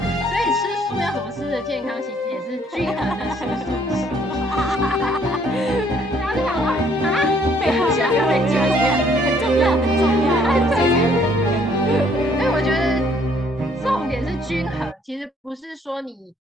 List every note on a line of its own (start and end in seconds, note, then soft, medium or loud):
0.01 0.37 F1 medium
0.01 0.37 F2 medium
0.01 0.89 G#4 medium
0.01 0.22 F5 medium
0.23 0.68 A#5 medium
0.46 0.79 C4 soft
0.46 0.79 G#4 medium
0.69 0.91 G#5 medium
0.91 1.28 G1 medium
0.91 1.27 G2 soft
0.91 1.25 B3 soft
0.91 1.25 F4 soft
0.91 1.37 G4 soft
0.91 1.14 G5 medium
1.15 1.23 D5 medium
1.37 1.75 C2 medium
1.37 1.75 C3 medium
1.37 1.79 G4 soft
1.37 1.83 D5 medium
1.84 2.20 C4 soft
1.84 2.20 D#4 soft
1.84 2.06 G4 soft
1.84 2.55 C5 soft
2.08 2.55 C5 soft
2.33 2.67 C4 soft
2.33 2.67 D#4 soft
2.56 2.78 A#4 soft
2.78 2.86 C2 medium
2.78 2.86 C4 soft
2.78 2.86 D#4 soft
2.78 2.99 D#4 medium
2.78 2.87 G5 soft
3.01 3.09 C2 soft
3.01 3.09 C2 medium
3.01 3.09 C4 soft
3.01 3.09 D#4 soft
3.01 3.44 G#4 medium
3.01 3.09 G5 soft
3.22 3.30 C2 soft
3.22 3.31 C2 soft
3.22 3.31 C4 soft
3.22 3.31 D#4 soft
3.22 3.32 G5 soft
3.45 3.53 C2 medium
3.45 3.53 C2 soft
3.45 3.53 C4 soft
3.45 3.53 D#4 soft
3.45 3.67 G4 medium
3.45 3.55 G5 soft
3.67 3.75 C2 medium
3.67 3.75 C4 soft
3.67 3.75 D#4 soft
3.67 3.89 F4 medium
3.67 3.78 G5 soft
3.89 3.98 C2 medium
3.89 3.98 C2 soft
3.89 3.97 C4 soft
3.89 3.97 D#4 soft
3.89 4.12 D#4 medium
3.89 4.00 G5 soft
4.11 4.20 C2 medium
4.11 4.21 C2 medium
4.11 4.19 B3 soft
4.11 4.19 D4 soft
4.11 5.21 G4 medium
4.11 4.22 G5 medium
4.34 4.42 C2 soft
4.34 4.43 C2 soft
4.34 4.42 B3 soft
4.34 4.42 D4 soft
4.34 4.42 G5 soft
4.56 4.64 C2 medium
4.56 4.65 C2 medium
4.56 4.64 B3 soft
4.56 4.64 D4 soft
4.56 4.65 G5 soft
4.77 4.87 C2 medium
4.77 4.87 C2 soft
4.77 4.85 B3 soft
4.77 4.85 D4 soft
4.77 4.87 G5 soft
5.00 5.09 C2 soft
5.00 5.09 C2 medium
5.00 5.08 B3 soft
5.00 5.08 D4 soft
5.00 5.09 G5 soft
5.22 5.31 C2 medium
5.22 5.32 C2 medium
5.22 5.30 B3 soft
5.22 5.30 D4 medium
5.22 5.45 F4 medium
5.22 5.31 G5 soft
5.44 5.54 C2 medium
5.44 5.52 C4 medium
5.44 5.52 D#4 medium
5.44 5.68 D#4 medium
5.44 5.52 G5 medium
5.67 5.76 C2 medium
5.67 5.75 C4 medium
5.67 5.75 D#4 soft
5.67 6.12 G#4 medium
5.67 5.75 G5 medium
5.89 5.98 C2 medium
5.89 5.98 C4 medium
5.89 5.97 D#4 soft
5.89 5.98 G5 medium
6.11 6.20 C2 soft
6.11 6.20 C2 medium
6.11 6.20 C4 soft
6.11 6.21 D#4 soft
6.11 6.33 G4 medium
6.11 6.20 G5 soft
6.33 6.42 C2 medium
6.33 6.42 C4 medium
6.33 6.42 D#4 medium
6.33 6.56 F4 medium
6.33 6.41 G5 medium
6.55 6.64 C2 medium
6.55 6.65 C4 medium
6.55 6.77 D#4 medium
6.55 6.65 D#4 soft
6.55 6.63 G5 soft
6.77 6.86 D#2 medium
6.77 6.87 C4 medium
6.77 6.87 D#4 medium
6.77 7.66 G4 medium
6.77 6.86 G5 medium
6.99 7.07 D#2 medium
6.99 7.08 D#2 medium
6.99 7.08 C4 medium
6.99 7.09 D#4 medium
6.99 7.07 G5 medium
7.21 7.29 D#2 medium
7.21 7.30 D#2 medium
7.21 7.30 C4 medium
7.21 7.30 D#4 medium
7.21 7.30 G5 medium
7.43 7.52 D#2 medium
7.43 7.52 C4 medium
7.43 7.52 D#4 soft
7.43 7.51 G5 soft
7.65 7.73 D#2 medium
7.65 7.74 D#2 medium
7.65 7.74 C4 medium
7.65 7.73 D#4 medium
7.65 7.87 A#4 medium
7.65 7.74 G5 medium
7.87 7.95 D#2 medium
7.87 7.96 D#2 medium
7.87 7.96 C4 medium
7.87 7.96 D#4 medium
7.87 8.09 G#4 medium
7.87 7.96 G5 medium
8.08 8.94 C2 medium
8.08 8.51 D#4 medium
8.08 8.51 G4 medium
8.08 8.16 A#4 loud
8.08 8.50 G5 medium
8.30 8.38 C5 medium
8.52 9.41 C4 medium
8.52 8.97 D#4 medium
8.52 8.74 D#5 loud
8.52 8.97 G5 medium
8.74 8.97 F5 medium
8.96 9.42 D2 medium
8.96 9.41 F4 medium
8.96 9.20 D#5 medium
8.96 9.41 F5 medium
9.18 9.41 D5 loud
9.40 10.74 D#2 medium
9.40 9.85 C4 medium
9.40 10.31 G4 medium
9.40 9.63 C5 loud
9.40 9.84 D#5 medium
9.64 9.72 C5 medium
9.85 10.31 D#4 medium
9.85 10.08 G4 medium
9.85 10.30 D#5 medium
10.08 10.31 G#4 medium
10.29 10.76 D4 medium
10.29 10.37 F4 medium
10.29 10.76 A#4 medium
10.29 10.77 G5 medium
10.54 10.62 G4 medium
10.76 11.21 F1 medium
10.76 11.21 F2 medium
10.76 11.21 C4 medium
10.76 10.99 F4 loud
10.76 11.22 G#4 medium
10.76 11.22 F5 medium
10.99 11.45 A#4 medium
11.21 11.68 G#1 medium
11.21 11.68 G#2 medium
11.21 11.67 A#3 medium
11.21 11.67 F4 medium
11.21 11.31 D#5 medium
11.44 11.68 G#4 medium
11.44 11.66 D5 medium
11.67 12.15 G1 medium
11.67 12.16 G2 medium
11.67 12.16 B3 medium
11.67 11.91 G4 medium
11.67 12.14 G4 medium
11.67 12.15 D5 medium
11.90 12.15 D4 medium
12.15 13.36 C2 medium
12.15 13.36 C3 medium
12.15 13.38 C4 medium
12.15 12.63 D4 medium
12.15 13.35 G4 medium
12.15 13.38 D#5 medium
12.64 13.35 C4 medium
13.58 13.99 C2 soft
13.58 13.67 D#3 medium
13.58 13.80 C4 soft
13.58 13.80 C5 soft
13.58 13.80 D#5 soft
13.81 14.27 G#3 medium
13.81 14.04 D#4 soft
13.81 14.05 D#5 soft
13.81 14.04 G5 soft
14.03 14.45 C2 soft
14.03 14.27 C4 soft
14.03 14.28 C5 soft
14.03 14.27 D#5 soft
14.26 14.50 G3 soft
14.26 14.49 D#4 soft
14.26 14.50 D#5 soft
14.26 14.50 G5 soft
14.49 14.90 C2 soft
14.49 14.73 F3 medium
14.49 14.71 C4 soft
14.49 14.71 C5 soft
14.49 14.71 D#5 soft
14.72 14.94 D#3 medium
14.72 14.94 D#4 soft
14.72 14.94 D#5 soft
14.72 14.94 G5 soft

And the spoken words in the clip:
所以吃素要怎么吃的健康，其实也是均衡的吃素食。然后就想说啊，废话讲跟没讲一样，很重要，很重要，所以才要提。哎，我觉得重点是均衡，其实不是说你。